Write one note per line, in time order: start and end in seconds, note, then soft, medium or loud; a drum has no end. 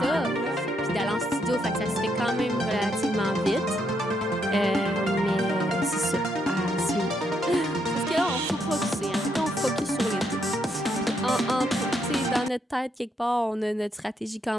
0.00 0.06 F3 loud
0.00 1.55 G4 loud
0.00 0.13 F5 medium
0.00 0.13 F6 medium
0.00 high conga medium
0.14 0.29 D3 medium
0.14 0.19 F3 medium
0.14 0.29 F3 medium
0.14 0.29 A#3 medium
0.14 0.29 F4 medium
0.14 0.24 A#4 medium
0.14 0.24 A#5 medium
0.25 0.29 A#3 loud
0.25 0.34 D5 medium
0.25 0.34 D6 medium
0.35 0.51 D3 medium
0.35 0.50 F3 medium
0.35 0.51 A#3 medium
0.35 0.38 D4 medium
0.35 0.51 F4 medium
0.35 0.45 A#4 medium
0.35 0.45 A#5 medium
0.46 0.49 D4 medium
0.46 0.56 A#4 medium
0.46 0.56 A#5 medium
0.57 0.72 D3 medium
0.57 0.72 F3 medium
0.57 0.72 A#3 medium
0.57 0.72 F4 medium
0.57 0.67 C5 medium
0.57 0.61 F5 loud
0.57 0.66 C6 medium
0.67 0.72 D4 loud
0.67 0.77 A#4 medium
0.67 0.77 A#5 medium
0.78 0.93 D3 medium
0.78 0.93 F3 medium
0.78 0.93 A#3 medium
0.78 0.83 D4 loud
0.78 0.93 F4 medium
0.78 0.88 A#4 medium
0.78 0.88 A#5 medium
0.89 0.92 F3 loud
0.89 0.99 A#4 medium
0.89 0.99 A#5 medium
1.00 1.15 D3 medium
1.00 1.15 F3 medium
1.00 1.07 A#3 medium
1.00 1.15 A#3 medium
1.00 1.15 F4 medium
1.00 1.09 A#4 medium
1.00 1.09 A#5 loud
1.10 1.15 A#3 medium
1.10 1.20 A#4 medium
1.10 1.20 A#5 medium
1.21 1.28 D4 medium
1.21 1.31 A#4 medium
1.21 1.31 A#5 medium
1.32 1.39 D3 medium
1.32 1.39 F3 medium
1.32 1.39 A#3 medium
1.32 1.35 D4 loud
1.32 1.39 F4 medium
1.32 1.41 A#4 medium
1.32 1.41 A#5 medium
1.32 high conga medium
1.42 1.50 D3 medium
1.42 1.49 F3 medium
1.42 1.50 F3 medium
1.42 1.50 A#3 medium
1.42 1.50 F4 medium
1.42 1.52 A#4 medium
1.42 1.52 A#5 medium
1.53 1.61 D3 medium
1.53 1.61 F3 medium
1.53 1.61 A#3 medium
1.53 1.60 D4 medium
1.53 1.61 F4 medium
1.53 1.63 A#4 medium
1.53 1.63 A#5 medium
1.64 1.79 C3 medium
1.64 1.69 F3 loud
1.64 1.79 G3 medium
1.64 1.79 A3 medium
1.64 1.79 F4 medium
1.64 2.20 A4 loud
1.64 1.74 G5 medium
1.64 1.73 G6 medium
1.75 1.77 F3 medium
1.75 1.84 C5 medium
1.75 1.84 C6 medium
1.85 2.01 C3 medium
1.85 1.90 F3 medium
1.85 2.01 G3 medium
1.85 2.01 A3 medium
1.85 2.01 F4 medium
1.85 1.95 C5 medium
1.85 1.95 C6 medium
1.96 2.01 G3 loud
1.96 2.06 A5 medium
1.96 2.06 A6 medium
2.07 2.22 C3 medium
2.07 2.22 G3 medium
2.07 2.10 A3 medium
2.07 2.22 A3 medium
2.07 2.22 F4 medium
2.07 2.16 C5 medium
2.07 2.16 C6 medium
2.17 2.20 A3 medium
2.17 2.27 C5 medium
2.17 2.27 C6 medium
2.28 2.43 C3 medium
2.28 2.43 G3 medium
2.28 2.43 A3 medium
2.28 2.43 F4 medium
2.28 2.33 A4 loud
2.28 2.84 A4 medium
2.28 2.38 G5 medium
2.28 2.38 G6 medium
2.39 2.44 A3 medium
2.39 2.48 C5 medium
2.39 2.48 C6 medium
2.39 high conga medium
2.50 2.65 C3 medium
2.50 2.65 G3 medium
2.50 2.54 A3 loud
2.50 2.65 A3 medium
2.50 2.65 F4 medium
2.50 2.59 C5 medium
2.50 2.59 C6 medium
2.60 2.63 F3 loud
2.60 2.70 G5 medium
2.60 2.70 G6 medium
2.71 2.86 C3 medium
2.71 2.78 G3 loud
2.71 2.86 G3 medium
2.71 2.86 A3 medium
2.71 2.86 F4 medium
2.71 2.81 C5 medium
2.71 2.80 C6 medium
2.82 2.86 G3 loud
2.82 2.91 G5 medium
2.82 2.91 G6 medium
2.92 2.99 A3 medium
2.92 4.98 A4 loud
2.92 3.02 C5 medium
2.92 3.02 C6 medium
3.03 3.11 C3 medium
3.03 3.11 G3 medium
3.03 3.06 A3 loud
3.03 3.11 A3 medium
3.03 3.11 F4 medium
3.03 3.13 G5 medium
3.03 3.13 G6 medium
3.03 high conga medium
3.14 3.22 C3 medium
3.14 3.21 F3 medium
3.14 3.22 G3 medium
3.14 3.22 A3 medium
3.14 3.22 F4 medium
3.14 3.23 C5 medium
3.14 3.24 C6 medium
3.25 3.32 C3 medium
3.25 3.32 G3 medium
3.25 3.32 A3 medium
3.25 3.32 F4 medium
3.25 3.34 C5 medium
3.25 3.34 C6 medium
3.35 3.51 C3 medium
3.35 3.40 F3 loud
3.35 3.51 G3 medium
3.35 3.51 A3 medium
3.35 3.51 F4 medium
3.35 3.45 C5 medium
3.35 3.45 C6 medium
3.46 3.49 F3 loud
3.46 3.56 G5 medium
3.46 3.56 G6 medium
3.46 high conga medium
3.57 3.72 C3 medium
3.57 3.61 F3 medium
3.57 3.72 G3 medium
3.57 3.72 A3 medium
3.57 3.72 F4 medium
3.57 3.66 C5 medium
3.57 3.66 C6 medium
3.67 3.72 G3 medium
3.67 3.77 D#5 medium
3.67 3.77 D#6 medium
3.78 3.93 C3 medium
3.78 3.93 G3 medium
3.78 3.93 A3 medium
3.78 3.81 A3 medium
3.78 3.93 F4 medium
3.78 3.87 C5 medium
3.78 3.88 C6 medium
3.89 3.92 A3 medium
3.89 3.98 C5 medium
3.89 3.99 C6 medium
3.99 4.15 C3 medium
3.99 4.15 G3 medium
3.99 4.15 A3 medium
3.99 4.15 F4 medium
3.99 4.04 A4 loud
3.99 4.09 D5 medium
3.99 4.09 D6 medium
4.10 4.15 A3 medium
4.10 4.20 C5 medium
4.10 4.20 C6 medium
4.21 4.36 C3 medium
4.21 4.36 G3 medium
4.21 4.26 A3 loud
4.21 4.36 A3 medium
4.21 4.36 F4 medium
4.21 4.31 C5 medium
4.21 4.31 C6 medium
4.32 4.34 F3 medium
4.32 4.41 C5 medium
4.32 4.41 C6 medium
4.42 4.57 C3 medium
4.42 4.57 G3 medium
4.42 4.49 G3 medium
4.42 4.57 A3 medium
4.42 4.57 F4 medium
4.42 4.52 G5 medium
4.42 4.52 G6 medium
4.53 4.58 G3 loud
4.53 4.63 C5 medium
4.53 4.63 C6 medium
4.64 4.71 A3 loud
4.64 4.74 C5 medium
4.64 4.74 C6 medium
4.75 4.82 C3 medium
4.75 4.82 G3 medium
4.75 4.77 A3 loud
4.75 4.82 A3 medium
4.75 4.82 F4 medium
4.75 4.84 F5 medium
4.75 4.84 F6 medium
4.75 high conga medium
4.85 4.93 C3 medium
4.85 4.92 F3 loud
4.85 4.93 G3 medium
4.85 4.93 A3 medium
4.85 4.93 F4 medium
4.85 4.95 C5 medium
4.85 4.95 C6 medium
4.96 5.04 C3 medium
4.96 5.04 G3 medium
4.96 5.03 A3 medium
4.96 5.04 A3 medium
4.96 5.04 F4 medium
4.96 5.06 C5 medium
4.96 5.06 C6 medium
5.06 5.22 D#3 medium
5.06 5.11 F3 loud
5.06 5.22 F3 medium
5.06 5.22 A#3 medium
5.06 5.22 F4 medium
5.06 5.63 A#4 medium
5.06 5.16 F5 medium
5.06 5.16 F6 loud
5.17 5.20 F3 loud
5.17 5.27 A#4 medium
5.17 5.27 A#5 medium
5.28 5.43 D#3 medium
5.28 5.33 F3 medium
5.28 5.43 F3 medium
5.28 5.43 A#3 medium
5.28 5.43 F4 medium
5.28 5.38 A#4 medium
5.28 5.38 A#5 medium
5.39 5.43 A#3 loud
5.39 5.48 G5 medium
5.39 5.49 G6 medium
5.49 5.65 D#3 medium
5.49 5.65 F3 medium
5.49 5.65 A#3 medium
5.49 5.52 D#4 medium
5.49 5.65 F4 medium
5.49 5.59 A#4 medium
5.49 5.59 A#5 medium
5.60 5.63 D#4 loud
5.60 5.70 A#4 medium
5.60 5.70 A#5 medium
5.71 5.86 D#3 medium
5.71 5.86 F3 medium
5.71 5.86 A#3 medium
5.71 5.86 F4 medium
5.71 6.27 A#4 loud
5.71 5.76 F5 loud
5.71 5.81 F5 medium
5.71 5.81 F6 medium
5.82 5.86 D#4 medium
5.82 5.91 A#4 medium
5.82 5.92 A#5 medium
5.82 high conga medium
5.92 6.08 D#3 medium
5.92 6.08 F3 medium
5.92 6.08 A#3 medium
5.92 5.97 D#4 loud
5.92 6.08 F4 medium
5.92 6.02 A#4 medium
5.92 6.02 A#5 medium
6.03 6.06 F3 medium
6.03 6.13 F5 medium
6.03 6.13 F6 medium
6.14 6.29 D#3 medium
6.14 6.29 F3 medium
6.14 6.21 A#3 medium
6.14 6.29 A#3 medium
6.14 6.29 F4 medium
6.14 6.24 A#4 medium
6.14 6.24 A#5 medium
6.25 6.29 A#3 loud
6.25 6.34 F5 medium
6.25 6.34 F6 medium
6.35 6.42 D#4 loud
6.35 8.41 G4 loud
6.35 6.45 A#4 medium
6.35 6.45 A#5 medium
6.46 6.54 D#3 medium
6.46 6.54 F3 medium
6.46 6.54 A#3 medium
6.46 6.49 D#4 medium
6.46 6.54 F4 medium
6.46 6.56 F5 medium
6.46 6.56 F6 medium
6.46 high conga medium
6.57 6.64 D#3 medium
6.57 6.64 F3 loud
6.57 6.64 F3 medium
6.57 6.65 A#3 medium
6.57 6.65 F4 medium
6.57 6.66 A#4 medium
6.57 6.66 A#5 medium
6.68 6.75 D#3 medium
6.68 6.75 F3 medium
6.68 6.75 A#3 medium
6.68 6.74 D#4 medium
6.68 6.75 F4 medium
6.68 6.77 A#4 medium
6.68 6.77 A#5 medium
6.78 6.93 D#3 medium
6.78 6.83 F3 loud
6.78 6.93 F3 medium
6.78 6.93 A#3 medium
6.78 6.93 F4 medium
6.78 6.88 A#4 medium
6.78 6.88 A#5 medium
6.89 6.92 F3 loud
6.89 6.99 F5 medium
6.89 6.99 F6 medium
6.89 high conga medium
6.99 7.15 D#3 medium
6.99 7.04 F3 medium
6.99 7.15 F3 medium
6.99 7.15 A#3 medium
6.99 7.15 F4 medium
6.99 7.09 A#4 medium
6.99 7.09 A#5 medium
7.10 7.15 A#3 medium
7.10 7.20 D5 medium
7.10 7.20 D6 medium
7.21 7.36 D#3 medium
7.21 7.36 F3 medium
7.21 7.36 A#3 medium
7.21 7.24 D#4 medium
7.21 7.36 F4 medium
7.21 7.31 A#4 medium
7.21 7.31 A#5 medium
7.32 7.35 D#4 medium
7.32 7.41 A#4 medium
7.32 7.41 A#5 medium
7.42 7.58 D#3 medium
7.42 7.58 F3 medium
7.42 7.58 A#3 medium
7.42 7.58 F4 medium
7.42 7.52 C5 medium
7.42 7.47 F5 loud
7.42 7.52 C6 medium
7.53 7.58 D#4 medium
7.53 7.63 A#4 medium
7.53 7.63 A#5 medium
7.53 high conga medium
7.64 7.79 D#3 medium
7.64 7.79 F3 medium
7.64 7.79 A#3 medium
7.64 7.68 D#4 loud
7.64 7.79 F4 medium
7.64 7.74 A#4 medium
7.64 7.74 A#5 medium
7.64 reverse cymbal medium
7.75 7.77 F3 loud
7.75 7.84 A#4 medium
7.75 7.84 A#5 medium
7.85 8.00 D#3 medium
7.85 8.00 F3 medium
7.85 7.92 A#3 loud
7.85 8.00 A#3 medium
7.85 8.00 F4 medium
7.85 7.95 A#4 loud
7.85 7.95 A#5 medium
7.96 8.01 A#3 medium
7.96 8.06 A#4 medium
7.96 8.06 A#5 medium
8.07 8.14 D#4 loud
8.07 8.16 A#4 medium
8.07 8.17 A#5 medium
8.17 8.25 D#3 medium
8.17 8.25 F3 medium
8.17 8.25 A#3 medium
8.17 8.20 D#4 medium
8.17 8.25 F4 medium
8.17 8.27 A#4 medium
8.17 8.27 A#5 medium
8.17 high conga medium
8.28 8.36 D#3 medium
8.28 8.35 F3 medium
8.28 8.36 F3 medium
8.28 8.36 A#3 medium
8.28 8.36 F4 medium
8.28 8.38 A#4 medium
8.28 8.38 A#5 medium
8.39 8.46 D#3 medium
8.39 8.46 F3 medium
8.39 8.46 A#3 medium
8.39 8.46 D#4 medium
8.39 8.46 F4 medium
8.39 8.49 A#4 medium
8.39 8.49 A#5 medium
8.49 8.65 D3 medium
8.49 8.54 G3 loud
8.49 8.65 G3 medium
8.49 8.65 A#3 medium
8.49 8.65 G4 medium
8.49 8.59 D5 loud
8.49 8.59 D6 loud
8.49 kick loud
8.49 snare soft
8.49 closed hi-hat medium
8.49 riser medium
8.60 8.63 G3 loud
8.60 8.70 G4 medium
8.60 8.70 G5 medium
8.60 closed hi-hat medium
8.71 8.86 D3 medium
8.71 8.76 G3 medium
8.71 8.86 G3 medium
8.71 8.86 A#3 medium
8.71 8.86 G4 medium
8.71 8.81 G4 medium
8.71 8.81 G5 medium
8.71 open hi-hat loud
8.82 8.86 A#3 loud
8.82 8.91 D5 medium
8.82 8.91 D6 medium
8.82 snare soft
8.82 closed hi-hat medium
8.92 9.07 D3 medium
8.92 9.07 G3 medium
8.92 9.07 A#3 medium
8.92 8.95 D4 medium
8.92 9.02 G4 medium
8.92 9.07 G4 medium
8.92 9.02 G5 medium
8.92 kick loud
8.92 closed hi-hat medium
9.03 9.06 D4 loud
9.03 9.13 G4 medium
9.03 9.13 G5 medium
9.03 closed hi-hat medium
9.14 9.29 D3 medium
9.14 9.29 G3 medium
9.14 9.29 A#3 medium
9.14 9.29 G4 medium
9.14 9.23 D5 medium
9.14 9.19 G5 loud
9.14 9.24 D6 medium
9.14 snare soft
9.14 open hi-hat medium
9.25 9.29 D4 medium
9.25 9.34 G4 medium
9.25 9.34 G5 medium
9.25 closed hi-hat medium
9.25 high conga medium
9.35 9.50 D3 medium
9.35 9.50 G3 medium
9.35 9.50 A#3 medium
9.35 9.40 D4 loud
9.35 9.50 G4 medium
9.35 9.45 G4 medium
9.35 9.45 G5 medium
9.35 kick loud
9.35 snare soft
9.35 closed hi-hat medium
9.46 9.49 G3 loud
9.46 9.56 D5 medium
9.46 9.56 D6 medium
9.46 closed hi-hat medium
9.57 9.72 D3 medium
9.57 9.72 G3 medium
9.57 9.72 A#3 medium
9.57 9.64 A#3 medium
9.57 9.72 G4 medium
9.57 9.66 G4 medium
9.57 9.66 G5 medium
9.57 open hi-hat loud
9.67 9.72 A#3 loud
9.67 9.77 D5 medium
9.67 9.77 D6 medium
9.67 closed hi-hat medium
9.78 9.85 D4 medium
9.78 9.88 G4 medium
9.78 9.88 G5 medium
9.78 kick loud
9.78 closed hi-hat medium
9.89 9.96 D3 medium
9.89 9.96 G3 medium
9.89 9.96 A#3 medium
9.89 9.92 D4 loud
9.89 9.96 G4 medium
9.89 9.98 D5 medium
9.89 9.99 D6 medium
9.89 closed hi-hat medium
9.89 high conga medium
9.99 10.07 D3 medium
9.99 10.07 G3 medium
9.99 10.07 G3 loud
9.99 10.07 A#3 medium
9.99 10.07 G4 medium
9.99 10.09 G4 medium
9.99 10.09 G5 medium
9.99 snare medium
9.99 open hi-hat medium
10.10 10.18 D3 medium
10.10 10.18 G3 medium
10.10 10.18 A#3 medium
10.10 10.17 D4 medium
10.10 10.18 G4 medium
10.10 10.20 G4 medium
10.10 10.20 G5 medium
10.10 closed hi-hat medium
10.21 10.36 D3 medium
10.21 10.36 G3 medium
10.21 10.26 G3 loud
10.21 10.36 G4 medium
10.21 10.31 G4 medium
10.21 kick loud
10.21 snare medium
10.21 closed hi-hat medium
10.32 10.35 G3 loud
10.32 10.41 D5 medium
10.32 10.41 D6 medium
10.32 closed hi-hat medium
10.32 high conga medium
10.42 10.57 D3 medium
10.42 10.57 G3 medium
10.42 10.47 G3 medium
10.42 10.57 A#3 medium
10.42 10.57 G4 medium
10.42 10.52 G4 medium
10.42 10.52 G5 medium
10.42 open hi-hat loud
10.53 10.58 A#3 loud
10.53 10.63 A#4 medium
10.53 10.63 A#5 medium
10.53 closed hi-hat medium
10.64 10.79 D3 medium
10.64 10.79 G3 medium
10.64 10.79 A#3 medium
10.64 10.67 D4 medium
10.64 10.74 G4 medium
10.64 10.79 G4 medium
10.64 10.73 G5 medium
10.64 kick loud
10.64 closed hi-hat medium
10.75 10.77 D4 medium
10.75 10.84 G4 medium
10.75 10.84 G5 medium
10.75 closed hi-hat medium
10.85 11.00 D3 medium
10.85 11.01 G3 medium
10.85 11.01 A#3 medium
10.85 11.00 G4 medium
10.85 10.95 A4 medium
10.85 10.90 G5 loud
10.85 10.95 A5 medium
10.85 snare medium
10.85 open hi-hat medium
10.96 11.01 D4 loud
10.96 11.06 G4 medium
10.96 11.05 G5 medium
10.96 closed hi-hat medium
11.07 11.22 A#3 medium
11.07 11.11 D4 loud
11.07 11.17 G4 medium
11.07 11.16 G5 medium
11.07 kick loud
11.07 snare medium
11.07 closed hi-hat medium
11.17 11.20 G3 loud
11.17 11.27 G4 medium
11.17 11.27 G5 medium
11.17 closed hi-hat medium
11.28 11.43 D3 medium
11.28 11.43 G3 medium
11.28 11.35 A#3 loud
11.28 11.43 A#3 medium
11.28 11.43 G4 medium
11.28 11.38 D5 medium
11.28 11.38 D6 medium
11.28 open hi-hat loud
11.39 11.43 A#3 loud
11.39 11.49 G4 medium
11.39 11.49 G5 medium
11.39 snare medium
11.39 closed hi-hat medium
11.50 11.57 D4 loud
11.50 11.59 G4 medium
11.50 11.59 G5 medium
11.50 kick loud
11.50 closed hi-hat medium
11.60 11.68 D3 medium
11.60 11.68 G3 medium
11.60 11.68 A#3 medium
11.60 11.63 D4 loud
11.60 11.68 G4 medium
11.60 11.70 C5 loud
11.60 11.70 C6 medium
11.60 closed hi-hat medium
11.60 high conga medium
11.71 11.79 D3 medium
11.71 11.78 G3 loud
11.71 11.79 G3 loud
11.71 11.79 A#3 medium
11.71 11.79 G4 loud
11.71 11.81 G4 medium
11.71 11.81 G5 medium
11.71 snare medium
11.71 open hi-hat medium
11.82 11.89 D3 medium
11.82 11.90 G3 medium
11.82 11.89 A#3 medium
11.82 11.89 D4 medium
11.82 11.91 G4 medium
11.82 11.89 G4 medium
11.82 11.91 G5 medium
11.82 closed hi-hat medium
11.92 12.08 D3 medium
11.92 11.97 F3 loud
11.92 12.08 F3 medium
11.92 12.08 A#3 medium
11.92 12.08 F4 medium
11.92 12.02 F5 medium
11.92 12.02 F6 loud
11.92 kick loud
11.92 snare medium
11.92 closed hi-hat medium
12.03 12.06 F3 loud
12.03 12.13 A#4 medium
12.03 12.13 A#5 medium
12.03 closed hi-hat medium
12.14 12.29 D3 medium
12.14 12.18 F3 medium
12.14 12.29 F3 medium
12.14 12.29 A#3 medium
12.14 12.29 F4 medium
12.14 12.24 A#4 medium
12.14 12.24 A#5 medium
12.14 snare medium
12.14 open hi-hat loud
12.24 12.29 A#3 loud
12.24 12.34 G5 medium
12.24 12.34 G6 medium
12.24 closed hi-hat medium
12.35 12.48 D3 medium
12.35 12.48 F3 medium
12.35 12.48 A#3 medium
12.35 12.38 D4 medium
12.35 12.48 F4 medium
12.35 12.45 A#4 medium
12.35 12.45 A#5 medium
12.35 kick loud
12.35 snare medium
12.35 closed hi-hat medium